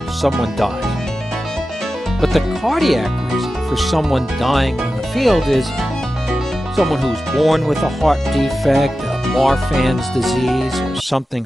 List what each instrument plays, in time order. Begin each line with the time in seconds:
0.07 upright bass E2, steel-string acoustic guitar E2, five-string banjo B3
0.21 five-string banjo E4
0.32 steel-string acoustic guitar E3 G#3 B3 E4, mandolin B3 E4 B4 G#5, five-string banjo E4
0.46 five-string banjo E4
0.57 upright bass C#2, steel-string acoustic guitar B2, five-string banjo E4, fiddle B4
0.70 five-string banjo B3, fiddle C5
0.82 upright bass B1, steel-string acoustic guitar E3 G#3 B3 E4, mandolin B3 E4 B4 G#5, five-string banjo E4, fiddle C#5
0.95 five-string banjo E4, fiddle D#5
1.06 upright bass A1, steel-string acoustic guitar A2, five-string banjo A3, fiddle C#5
1.20 fiddle D#5
1.31 steel-string acoustic guitar E3 A3 C#4 E4, mandolin A3 E4 C#5 A5, five-string banjo E4, fiddle F#5
1.44 five-string banjo A4, fiddle D#5
1.56 upright bass E2, steel-string acoustic guitar E2, five-string banjo E4, fiddle E5
1.69 five-string banjo A3, fiddle D#5
1.80 steel-string acoustic guitar E3 A3 C#4 E4, mandolin A3 E4 C#5 A5, five-string banjo A4, fiddle C#5
1.94 five-string banjo E4, fiddle B4
2.06 upright bass F#1, steel-string acoustic guitar F#2, five-string banjo A#3, fiddle A#4
2.19 fiddle F#4, five-string banjo F#4
2.30 steel-string acoustic guitar F#3 A#3 C#4 F#4, mandolin A#3 F#4 C#5 F#5, five-string banjo A#3, fiddle D#4
2.43 steel-string acoustic guitar C#4 F#4, fiddle E4, five-string banjo F#4
2.55 upright bass C#2, steel-string acoustic guitar C#3, five-string banjo F#4, fiddle F#4
2.69 five-string banjo C#4, fiddle E4
2.80 steel-string acoustic guitar F#3 A#3 C#4 F#4, mandolin A#3 F#4 C#5 F#5, fiddle D#4, five-string banjo F#4
2.94 five-string banjo C#4, fiddle D4
3.04 upright bass B1, steel-string acoustic guitar B2, five-string banjo B3, fiddle D#4
3.18 five-string banjo F#4
3.29 steel-string acoustic guitar F#3 B3 D#4 F#4, mandolin B3 F#4 D#5 B5, five-string banjo B3
3.42 steel-string acoustic guitar D#4 F#4, fiddle G#4, five-string banjo A4
3.54 upright bass C#2, steel-string acoustic guitar G#2, five-string banjo F#4, fiddle A4
3.68 five-string banjo B3
3.78 upright bass D#2, steel-string acoustic guitar F#2, mandolin B3 F#4 D#5 B5, five-string banjo A4
3.93 five-string banjo F#4
4.04 upright bass E2, steel-string acoustic guitar E2, five-string banjo B3
4.18 five-string banjo E4
4.28 upright bass D#2, steel-string acoustic guitar E3 G#3 B3 E4, mandolin B3 E4 B4 G#5, five-string banjo B3
4.42 steel-string acoustic guitar B3 E4, five-string banjo E4, fiddle G4
4.53 upright bass C#2, steel-string acoustic guitar F#2, five-string banjo E4, fiddle G#4
4.66 five-string banjo E4, fiddle A4
4.78 upright bass B1, steel-string acoustic guitar G#2, mandolin B3 E4 B4 G#5, five-string banjo E4, fiddle B4
4.92 five-string banjo E4, fiddle C5
5.03 upright bass A1, steel-string acoustic guitar A2, five-string banjo A3, fiddle C#5
5.12 fiddle D#5
5.17 five-string banjo C#4, fiddle C#5
5.27 upright bass F#1, steel-string acoustic guitar E3 A3 C#4 E4, mandolin A3 E4 C#5 A5, five-string banjo E4, fiddle B4
5.40 steel-string acoustic guitar C#4 E4, five-string banjo A4, fiddle D#5
5.53 upright bass G#1, steel-string acoustic guitar E2, five-string banjo A3, fiddle E5
5.66 five-string banjo A4, fiddle F5
5.77 upright bass A1, steel-string acoustic guitar E3 A3 C#4 E4, mandolin A3 E4 C#5 A5, five-string banjo C#4, fiddle F#5
5.90 steel-string acoustic guitar C#4 E4, five-string banjo E4, fiddle G#5
6.03 upright bass B1, steel-string acoustic guitar B2, five-string banjo B3, fiddle F#5
6.16 five-string banjo C#4, fiddle D#5
6.27 steel-string acoustic guitar B2 D#3 C#4 F#4, mandolin C#4 F#4 D#5 B5, five-string banjo F#4, fiddle B4
6.41 five-string banjo A4, fiddle C#5
6.52 upright bass F#1, steel-string acoustic guitar F#2, five-string banjo F#4, fiddle D#5
6.65 five-string banjo B3, fiddle F#4
6.77 steel-string acoustic guitar B2 D#3 C#4 F#4, mandolin C#4 F#4 D#5 B5, five-string banjo A4, fiddle B4
6.89 steel-string acoustic guitar C#4 F#4, five-string banjo F#4, fiddle D#5
7.01 upright bass E2, steel-string acoustic guitar E2, five-string banjo B3, fiddle E5
7.15 five-string banjo E4, fiddle D#5
7.26 steel-string acoustic guitar E3 G#3 B3 E4, mandolin B3 E4 B4 G#5, five-string banjo B3, fiddle C#5
7.40 five-string banjo E4, fiddle B4
7.51 upright bass B1, steel-string acoustic guitar B2, five-string banjo E4
7.64 five-string banjo E4
7.75 steel-string acoustic guitar E3 G#3 B3 E4, mandolin B3 E4 B4 G#5, five-string banjo E4
7.89 five-string banjo E4
8.00 upright bass C#2, steel-string acoustic guitar C#3, five-string banjo C#4, fiddle C#5
8.14 five-string banjo C#4
8.24 steel-string acoustic guitar E3 G#3 C#4 E4, mandolin C#4 G#4 E5 G#5, five-string banjo E4, fiddle E5
8.38 five-string banjo E4
8.50 upright bass G#1, steel-string acoustic guitar G#2, five-string banjo E4
8.63 five-string banjo C#4
8.74 steel-string acoustic guitar E3 G#3 C#4 E4, mandolin C#4 G#4 E5 G#5, five-string banjo E4
8.88 five-string banjo E4
8.99 upright bass B1, steel-string acoustic guitar B2, five-string banjo B3, fiddle D#5
9.12 five-string banjo F#4
9.23 steel-string acoustic guitar F#3 B3 D#4 F#4, mandolin B3 F#4 D#5 B5, five-string banjo B3, fiddle F#5
9.37 steel-string acoustic guitar D#4 F#4, five-string banjo A4
9.48 upright bass F#1, steel-string acoustic guitar F#2, five-string banjo F#4, resonator guitar played with a steel bar B4
9.62 five-string banjo B3, resonator guitar played with a steel bar D#5
9.73 steel-string acoustic guitar F#3 B3 D#4 F#4, mandolin B3 F#4 D#5 B5, five-string banjo A4, resonator guitar played with a steel bar B4
9.87 five-string banjo F#4
9.98 upright bass F#1, steel-string acoustic guitar F#2, five-string banjo A#3, fiddle F#5
10.22 steel-string acoustic guitar F#3 A#3 C#4 F#4, mandolin A#3 F#4 C#5 F#5, five-string banjo A#3, fiddle A#5
10.36 five-string banjo F#4
10.47 upright bass C#2, steel-string acoustic guitar C#3, five-string banjo F#4, resonator guitar played with a steel bar F#5
10.61 five-string banjo C#4, resonator guitar played with a steel bar D#5
10.71 steel-string acoustic guitar F#3 A#3 C#4 F#4, mandolin A#3 F#4 C#5 F#5, five-string banjo F#4, resonator guitar played with a steel bar C#5
10.86 five-string banjo C#4
10.97 upright bass B1, steel-string acoustic guitar B2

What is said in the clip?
someone dies. But the cardiac reason for someone dying on the field is someone who's born with a heart defect, a Marfan's disease, or something